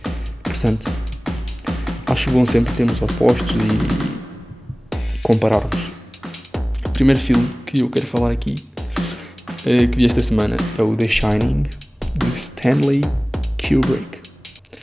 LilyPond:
\new DrumStaff \with { instrumentName = "Drums" } \drummode { \time 4/4 \tempo 4 = 148 <hh bd sn>8 hh8 <hh bd sn>8 hho8 <hh bd sn>8 hh32 hh16. <hh bd sn>8 hho8 | <hh bd sn>8 <hh sn>8 <hh bd sn>8 <hho sn>8 <hh bd sn>8 <hh sn>32 hh16. <hh bd sn>8 <hho sn>8 | <hh bd sn>16 sn16 <hh sn>16 sn16 <hh bd sn>16 sn16 <hho sn>16 sn16 r4 r4 | <cymc hh bd>8. hh16 hh8 <hho bd>8 <hh sn>4 hh16 sn16 hho16 hh16 |
<hh bd>8. <hh bd>16 hh8 <hho bd>8 <hh sn>4 hh8 hho16 hh16 | <hh bd>8. hh16 hh8 <hho bd>8 <hh sn>4 hh16 sn16 hho16 hh16 | <hh bd>8. <hh bd>16 hh8 <hho bd>8 <hh sn>4 hh8 hho16 hh16 | <hh bd>8. hh16 hh8 <hho bd>8 <hh sn>4 hh16 sn16 hho16 hh16 |
<hh bd>8. <hh bd>16 hh8 <hho bd>8 <hh sn>4 hh8 hho16 hh16 | }